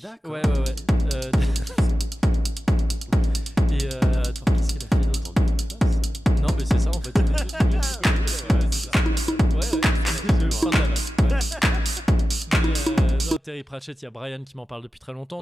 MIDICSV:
0, 0, Header, 1, 2, 480
1, 0, Start_track
1, 0, Tempo, 447761
1, 471, Time_signature, 4, 2, 24, 8
1, 14327, End_track
2, 0, Start_track
2, 0, Title_t, "Drums"
2, 471, Note_on_c, 9, 36, 113
2, 471, Note_on_c, 9, 42, 54
2, 578, Note_off_c, 9, 36, 0
2, 578, Note_off_c, 9, 42, 0
2, 590, Note_on_c, 9, 42, 25
2, 698, Note_off_c, 9, 42, 0
2, 711, Note_on_c, 9, 42, 92
2, 818, Note_off_c, 9, 42, 0
2, 831, Note_on_c, 9, 42, 50
2, 938, Note_off_c, 9, 42, 0
2, 950, Note_on_c, 9, 42, 55
2, 951, Note_on_c, 9, 36, 106
2, 1058, Note_off_c, 9, 36, 0
2, 1058, Note_off_c, 9, 42, 0
2, 1071, Note_on_c, 9, 42, 26
2, 1178, Note_off_c, 9, 42, 0
2, 1191, Note_on_c, 9, 42, 93
2, 1298, Note_off_c, 9, 42, 0
2, 1310, Note_on_c, 9, 42, 54
2, 1417, Note_off_c, 9, 42, 0
2, 1430, Note_on_c, 9, 42, 56
2, 1431, Note_on_c, 9, 36, 112
2, 1537, Note_off_c, 9, 42, 0
2, 1538, Note_off_c, 9, 36, 0
2, 1550, Note_on_c, 9, 42, 27
2, 1657, Note_off_c, 9, 42, 0
2, 1670, Note_on_c, 9, 42, 93
2, 1778, Note_off_c, 9, 42, 0
2, 1791, Note_on_c, 9, 42, 51
2, 1898, Note_off_c, 9, 42, 0
2, 1910, Note_on_c, 9, 42, 53
2, 1911, Note_on_c, 9, 36, 118
2, 2018, Note_off_c, 9, 36, 0
2, 2018, Note_off_c, 9, 42, 0
2, 2030, Note_on_c, 9, 42, 26
2, 2138, Note_off_c, 9, 42, 0
2, 2151, Note_on_c, 9, 42, 88
2, 2258, Note_off_c, 9, 42, 0
2, 2271, Note_on_c, 9, 42, 53
2, 2378, Note_off_c, 9, 42, 0
2, 2391, Note_on_c, 9, 36, 115
2, 2391, Note_on_c, 9, 42, 50
2, 2498, Note_off_c, 9, 36, 0
2, 2498, Note_off_c, 9, 42, 0
2, 2511, Note_on_c, 9, 42, 25
2, 2618, Note_off_c, 9, 42, 0
2, 2631, Note_on_c, 9, 42, 91
2, 2738, Note_off_c, 9, 42, 0
2, 2751, Note_on_c, 9, 42, 50
2, 2858, Note_off_c, 9, 42, 0
2, 2871, Note_on_c, 9, 36, 119
2, 2871, Note_on_c, 9, 42, 51
2, 2978, Note_off_c, 9, 36, 0
2, 2978, Note_off_c, 9, 42, 0
2, 2991, Note_on_c, 9, 42, 27
2, 3098, Note_off_c, 9, 42, 0
2, 3111, Note_on_c, 9, 42, 91
2, 3218, Note_off_c, 9, 42, 0
2, 3231, Note_on_c, 9, 42, 52
2, 3338, Note_off_c, 9, 42, 0
2, 3351, Note_on_c, 9, 36, 120
2, 3351, Note_on_c, 9, 42, 53
2, 3458, Note_off_c, 9, 36, 0
2, 3458, Note_off_c, 9, 42, 0
2, 3471, Note_on_c, 9, 42, 26
2, 3578, Note_off_c, 9, 42, 0
2, 3591, Note_on_c, 9, 42, 90
2, 3698, Note_off_c, 9, 42, 0
2, 3711, Note_on_c, 9, 42, 49
2, 3819, Note_off_c, 9, 42, 0
2, 3831, Note_on_c, 9, 36, 116
2, 3831, Note_on_c, 9, 42, 51
2, 3938, Note_off_c, 9, 36, 0
2, 3939, Note_off_c, 9, 42, 0
2, 3952, Note_on_c, 9, 42, 25
2, 4059, Note_off_c, 9, 42, 0
2, 4072, Note_on_c, 9, 42, 89
2, 4179, Note_off_c, 9, 42, 0
2, 4192, Note_on_c, 9, 42, 54
2, 4299, Note_off_c, 9, 42, 0
2, 4311, Note_on_c, 9, 36, 115
2, 4311, Note_on_c, 9, 42, 50
2, 4418, Note_off_c, 9, 36, 0
2, 4419, Note_off_c, 9, 42, 0
2, 4431, Note_on_c, 9, 42, 25
2, 4538, Note_off_c, 9, 42, 0
2, 4551, Note_on_c, 9, 42, 88
2, 4658, Note_off_c, 9, 42, 0
2, 4671, Note_on_c, 9, 42, 48
2, 4778, Note_off_c, 9, 42, 0
2, 4791, Note_on_c, 9, 36, 115
2, 4791, Note_on_c, 9, 42, 50
2, 4898, Note_off_c, 9, 36, 0
2, 4898, Note_off_c, 9, 42, 0
2, 4911, Note_on_c, 9, 42, 26
2, 5019, Note_off_c, 9, 42, 0
2, 5031, Note_on_c, 9, 42, 87
2, 5138, Note_off_c, 9, 42, 0
2, 5151, Note_on_c, 9, 42, 51
2, 5258, Note_off_c, 9, 42, 0
2, 5271, Note_on_c, 9, 36, 116
2, 5271, Note_on_c, 9, 42, 52
2, 5378, Note_off_c, 9, 36, 0
2, 5379, Note_off_c, 9, 42, 0
2, 5391, Note_on_c, 9, 42, 25
2, 5499, Note_off_c, 9, 42, 0
2, 5511, Note_on_c, 9, 42, 87
2, 5618, Note_off_c, 9, 42, 0
2, 5631, Note_on_c, 9, 42, 47
2, 5738, Note_off_c, 9, 42, 0
2, 5751, Note_on_c, 9, 36, 117
2, 5751, Note_on_c, 9, 42, 50
2, 5858, Note_off_c, 9, 36, 0
2, 5858, Note_off_c, 9, 42, 0
2, 5871, Note_on_c, 9, 42, 24
2, 5979, Note_off_c, 9, 42, 0
2, 5991, Note_on_c, 9, 42, 84
2, 6098, Note_off_c, 9, 42, 0
2, 6111, Note_on_c, 9, 42, 51
2, 6218, Note_off_c, 9, 42, 0
2, 6231, Note_on_c, 9, 36, 119
2, 6231, Note_on_c, 9, 42, 48
2, 6338, Note_off_c, 9, 36, 0
2, 6338, Note_off_c, 9, 42, 0
2, 6351, Note_on_c, 9, 42, 24
2, 6458, Note_off_c, 9, 42, 0
2, 6471, Note_on_c, 9, 42, 84
2, 6578, Note_off_c, 9, 42, 0
2, 6591, Note_on_c, 9, 42, 49
2, 6698, Note_off_c, 9, 42, 0
2, 6711, Note_on_c, 9, 36, 114
2, 6711, Note_on_c, 9, 42, 48
2, 6818, Note_off_c, 9, 36, 0
2, 6818, Note_off_c, 9, 42, 0
2, 6831, Note_on_c, 9, 42, 24
2, 6938, Note_off_c, 9, 42, 0
2, 6951, Note_on_c, 9, 36, 63
2, 6951, Note_on_c, 9, 42, 87
2, 7058, Note_off_c, 9, 36, 0
2, 7058, Note_off_c, 9, 42, 0
2, 7071, Note_on_c, 9, 42, 48
2, 7178, Note_off_c, 9, 42, 0
2, 7191, Note_on_c, 9, 36, 115
2, 7191, Note_on_c, 9, 42, 50
2, 7298, Note_off_c, 9, 36, 0
2, 7298, Note_off_c, 9, 42, 0
2, 7311, Note_on_c, 9, 42, 25
2, 7418, Note_off_c, 9, 42, 0
2, 7431, Note_on_c, 9, 42, 82
2, 7538, Note_off_c, 9, 42, 0
2, 7551, Note_on_c, 9, 42, 47
2, 7658, Note_off_c, 9, 42, 0
2, 7671, Note_on_c, 9, 36, 120
2, 7671, Note_on_c, 9, 42, 50
2, 7778, Note_off_c, 9, 36, 0
2, 7778, Note_off_c, 9, 42, 0
2, 7792, Note_on_c, 9, 42, 24
2, 7899, Note_off_c, 9, 42, 0
2, 7911, Note_on_c, 9, 42, 83
2, 8018, Note_off_c, 9, 42, 0
2, 8031, Note_on_c, 9, 42, 51
2, 8139, Note_off_c, 9, 42, 0
2, 8151, Note_on_c, 9, 36, 119
2, 8151, Note_on_c, 9, 42, 49
2, 8258, Note_off_c, 9, 36, 0
2, 8258, Note_off_c, 9, 42, 0
2, 8271, Note_on_c, 9, 42, 24
2, 8378, Note_off_c, 9, 42, 0
2, 8391, Note_on_c, 9, 46, 105
2, 8498, Note_off_c, 9, 46, 0
2, 8511, Note_on_c, 9, 42, 49
2, 8618, Note_off_c, 9, 42, 0
2, 8631, Note_on_c, 9, 36, 113
2, 8631, Note_on_c, 9, 39, 113
2, 8631, Note_on_c, 9, 42, 52
2, 8738, Note_off_c, 9, 36, 0
2, 8738, Note_off_c, 9, 39, 0
2, 8738, Note_off_c, 9, 42, 0
2, 8750, Note_on_c, 9, 42, 24
2, 8858, Note_off_c, 9, 42, 0
2, 8870, Note_on_c, 9, 46, 105
2, 8978, Note_off_c, 9, 46, 0
2, 8991, Note_on_c, 9, 42, 52
2, 9098, Note_off_c, 9, 42, 0
2, 9111, Note_on_c, 9, 36, 110
2, 9111, Note_on_c, 9, 42, 53
2, 9218, Note_off_c, 9, 36, 0
2, 9218, Note_off_c, 9, 42, 0
2, 9231, Note_on_c, 9, 42, 25
2, 9338, Note_off_c, 9, 42, 0
2, 9350, Note_on_c, 9, 46, 103
2, 9458, Note_off_c, 9, 46, 0
2, 9471, Note_on_c, 9, 42, 49
2, 9578, Note_off_c, 9, 42, 0
2, 9591, Note_on_c, 9, 36, 118
2, 9591, Note_on_c, 9, 39, 112
2, 9591, Note_on_c, 9, 42, 50
2, 9698, Note_off_c, 9, 36, 0
2, 9698, Note_off_c, 9, 39, 0
2, 9698, Note_off_c, 9, 42, 0
2, 9711, Note_on_c, 9, 42, 24
2, 9711, Note_on_c, 9, 63, 60
2, 9818, Note_off_c, 9, 42, 0
2, 9818, Note_off_c, 9, 63, 0
2, 9831, Note_on_c, 9, 46, 100
2, 9938, Note_off_c, 9, 46, 0
2, 9951, Note_on_c, 9, 42, 51
2, 9951, Note_on_c, 9, 63, 61
2, 10058, Note_off_c, 9, 42, 0
2, 10058, Note_off_c, 9, 63, 0
2, 10071, Note_on_c, 9, 36, 115
2, 10071, Note_on_c, 9, 42, 52
2, 10178, Note_off_c, 9, 36, 0
2, 10178, Note_off_c, 9, 42, 0
2, 10191, Note_on_c, 9, 42, 26
2, 10298, Note_off_c, 9, 42, 0
2, 10311, Note_on_c, 9, 46, 95
2, 10418, Note_off_c, 9, 46, 0
2, 10430, Note_on_c, 9, 42, 51
2, 10430, Note_on_c, 9, 63, 60
2, 10538, Note_off_c, 9, 42, 0
2, 10538, Note_off_c, 9, 63, 0
2, 10551, Note_on_c, 9, 36, 110
2, 10551, Note_on_c, 9, 39, 113
2, 10551, Note_on_c, 9, 42, 53
2, 10658, Note_off_c, 9, 36, 0
2, 10658, Note_off_c, 9, 39, 0
2, 10658, Note_off_c, 9, 42, 0
2, 10671, Note_on_c, 9, 42, 25
2, 10778, Note_off_c, 9, 42, 0
2, 10791, Note_on_c, 9, 39, 60
2, 10791, Note_on_c, 9, 46, 102
2, 10898, Note_off_c, 9, 39, 0
2, 10898, Note_off_c, 9, 46, 0
2, 10910, Note_on_c, 9, 42, 51
2, 11018, Note_off_c, 9, 42, 0
2, 11030, Note_on_c, 9, 42, 53
2, 11031, Note_on_c, 9, 36, 109
2, 11138, Note_off_c, 9, 36, 0
2, 11138, Note_off_c, 9, 42, 0
2, 11150, Note_on_c, 9, 42, 26
2, 11257, Note_off_c, 9, 42, 0
2, 11270, Note_on_c, 9, 46, 96
2, 11377, Note_off_c, 9, 46, 0
2, 11390, Note_on_c, 9, 42, 49
2, 11390, Note_on_c, 9, 63, 77
2, 11497, Note_off_c, 9, 42, 0
2, 11497, Note_off_c, 9, 63, 0
2, 11510, Note_on_c, 9, 39, 108
2, 11510, Note_on_c, 9, 42, 52
2, 11511, Note_on_c, 9, 36, 116
2, 11617, Note_off_c, 9, 39, 0
2, 11617, Note_off_c, 9, 42, 0
2, 11618, Note_off_c, 9, 36, 0
2, 11630, Note_on_c, 9, 42, 24
2, 11737, Note_off_c, 9, 42, 0
2, 11750, Note_on_c, 9, 46, 98
2, 11857, Note_off_c, 9, 46, 0
2, 11870, Note_on_c, 9, 42, 52
2, 11977, Note_off_c, 9, 42, 0
2, 11990, Note_on_c, 9, 42, 53
2, 11991, Note_on_c, 9, 36, 114
2, 12098, Note_off_c, 9, 36, 0
2, 12098, Note_off_c, 9, 42, 0
2, 12110, Note_on_c, 9, 42, 27
2, 12217, Note_off_c, 9, 42, 0
2, 12230, Note_on_c, 9, 46, 99
2, 12338, Note_off_c, 9, 46, 0
2, 12351, Note_on_c, 9, 42, 53
2, 12458, Note_off_c, 9, 42, 0
2, 12471, Note_on_c, 9, 36, 108
2, 12471, Note_on_c, 9, 39, 117
2, 12471, Note_on_c, 9, 42, 57
2, 12578, Note_off_c, 9, 36, 0
2, 12578, Note_off_c, 9, 39, 0
2, 12578, Note_off_c, 9, 42, 0
2, 12591, Note_on_c, 9, 42, 26
2, 12698, Note_off_c, 9, 42, 0
2, 12711, Note_on_c, 9, 46, 101
2, 12818, Note_off_c, 9, 46, 0
2, 12831, Note_on_c, 9, 42, 54
2, 12938, Note_off_c, 9, 42, 0
2, 12951, Note_on_c, 9, 36, 110
2, 12951, Note_on_c, 9, 42, 56
2, 13058, Note_off_c, 9, 36, 0
2, 13058, Note_off_c, 9, 42, 0
2, 13071, Note_on_c, 9, 42, 27
2, 13178, Note_off_c, 9, 42, 0
2, 13191, Note_on_c, 9, 46, 100
2, 13298, Note_off_c, 9, 46, 0
2, 13311, Note_on_c, 9, 42, 53
2, 13418, Note_off_c, 9, 42, 0
2, 13431, Note_on_c, 9, 36, 112
2, 13431, Note_on_c, 9, 39, 115
2, 13431, Note_on_c, 9, 42, 54
2, 13538, Note_off_c, 9, 36, 0
2, 13538, Note_off_c, 9, 39, 0
2, 13538, Note_off_c, 9, 42, 0
2, 13551, Note_on_c, 9, 42, 27
2, 13551, Note_on_c, 9, 63, 62
2, 13658, Note_off_c, 9, 42, 0
2, 13658, Note_off_c, 9, 63, 0
2, 13671, Note_on_c, 9, 46, 99
2, 13778, Note_off_c, 9, 46, 0
2, 13791, Note_on_c, 9, 42, 55
2, 13791, Note_on_c, 9, 63, 65
2, 13898, Note_off_c, 9, 42, 0
2, 13898, Note_off_c, 9, 63, 0
2, 13911, Note_on_c, 9, 36, 117
2, 13911, Note_on_c, 9, 42, 54
2, 14018, Note_off_c, 9, 36, 0
2, 14018, Note_off_c, 9, 42, 0
2, 14031, Note_on_c, 9, 42, 27
2, 14138, Note_off_c, 9, 42, 0
2, 14151, Note_on_c, 9, 46, 102
2, 14258, Note_off_c, 9, 46, 0
2, 14271, Note_on_c, 9, 42, 57
2, 14271, Note_on_c, 9, 63, 61
2, 14327, Note_off_c, 9, 42, 0
2, 14327, Note_off_c, 9, 63, 0
2, 14327, End_track
0, 0, End_of_file